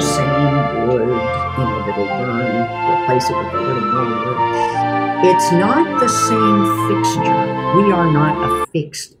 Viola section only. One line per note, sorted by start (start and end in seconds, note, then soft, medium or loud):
0.00 0.85 A4 medium
1.07 1.45 A4 soft
1.47 1.87 A4 soft
1.88 1.96 A4 soft
2.10 2.29 G4 soft
2.30 2.69 F4 soft
2.70 3.51 F4 soft
3.52 3.92 F4 soft
3.93 4.32 F4 medium
4.33 4.73 F4 medium
4.75 5.14 D4 medium
5.15 5.93 D4 medium
5.95 6.74 E4 medium
6.75 7.14 E4 medium
7.15 7.55 E4 medium
7.56 8.35 E4 medium
8.35 8.65 F4 soft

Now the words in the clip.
same wood you know that'll burn replace it with a little more wood. It's not the same fixture. We are not a fixed